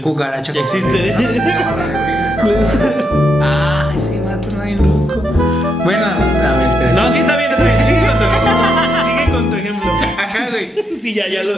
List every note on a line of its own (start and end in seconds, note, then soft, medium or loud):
0.56 0.69 C5 medium
0.69 0.76 D5 medium
0.82 1.65 A1 medium
0.82 1.65 A2 medium
0.82 1.64 E3 soft
0.82 1.65 A3 soft
0.82 1.65 C4 soft
0.82 0.95 C5 medium
0.87 1.66 G4 medium
1.09 1.16 E5 medium
1.24 1.31 F5 medium
1.38 1.69 G5 medium
1.67 2.49 E1 medium
1.67 2.50 E1 medium
1.67 2.50 E2 medium
1.67 2.49 E3 medium
1.67 2.50 A3 soft
1.67 2.50 C4 soft
1.67 1.74 E5 medium
1.72 2.51 G4 medium
1.79 1.86 F5 medium
1.94 2.35 G5 medium
2.37 2.78 E5 medium
2.54 2.77 A1 medium
2.54 2.78 A1 medium
2.54 2.78 A2 medium
2.54 2.77 E3 medium
2.54 2.78 A3 soft
2.54 2.78 C4 soft
2.54 2.78 G4 medium
2.80 3.89 D5 medium
3.10 3.90 D2 medium
3.10 3.91 D2 medium
3.10 3.91 D3 medium
3.10 3.90 F3 soft
3.10 3.90 A3 soft
3.10 3.91 D4 soft
3.10 3.92 A4 medium
3.93 4.74 A1 medium
3.93 4.75 A1 medium
3.93 4.75 A2 medium
3.93 4.74 F3 medium
3.93 4.75 A3 medium
3.93 4.75 D4 medium
3.93 4.76 A4 medium
4.78 5.02 D2 medium
4.78 5.02 D3 medium
4.78 5.02 F3 medium
4.78 5.02 A3 medium
4.78 5.02 D4 medium
4.78 5.02 A4 medium
5.09 5.15 C5 medium
5.13 5.20 C#2 soft
5.13 5.21 C#2 soft
5.21 5.26 D2 soft
5.21 5.28 D2 soft
5.21 5.30 D5 medium
5.26 5.34 D#2 soft
5.26 5.35 D#2 medium
5.34 6.14 E2 medium
5.34 6.14 E3 medium
5.34 6.14 G#3 medium
5.34 6.15 B3 soft
5.34 6.15 G#4 medium
5.34 7.54 G#5 medium
5.39 5.63 B4 medium
5.64 5.70 D5 medium
5.80 5.85 E5 medium
5.93 6.05 E5 medium
6.17 6.98 B1 medium
6.17 6.98 B2 medium
6.17 6.97 E3 medium
6.17 6.98 G#3 medium
6.17 6.99 B3 medium
6.17 6.99 G#4 medium
6.17 6.32 F5 medium
6.34 9.24 E5 medium
7.02 7.26 E2 medium
7.02 7.26 E3 medium
7.02 7.26 G#3 medium
7.02 7.26 B3 medium
7.02 7.26 G#4 medium
7.56 8.38 A1 medium
7.56 8.38 A2 medium
7.56 8.37 E3 medium
7.56 8.38 A3 soft
7.56 8.38 C4 soft
7.56 8.39 A4 medium
7.56 8.13 A5 medium
8.12 9.25 C6 medium
8.41 9.22 E1 medium
8.41 9.22 E2 medium
8.41 9.22 E3 medium
8.41 9.22 A3 medium
8.41 9.23 C4 medium
8.41 9.23 A4 medium
9.25 9.50 E2 medium
9.25 9.51 E2 medium
9.25 9.51 E3 medium
9.25 9.51 B3 soft
9.25 9.51 D4 soft
9.25 9.51 G#4 medium
9.25 9.82 G#5 medium
9.82 10.06 A1 soft
9.82 10.07 A1 soft
9.82 10.07 C4 soft
9.82 10.07 E4 soft
9.82 10.07 A4 soft
9.82 10.08 A5 medium
9.82 10.08 C6 medium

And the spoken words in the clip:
cucaracha, Ya existe. Ah, ese vato no hay loco. Bueno, a ver, espérate. No, sí está bien, está bien. Sigue con tu, sigue con tu ejemplo. Ajá, güey. Sí, ya, ya lo.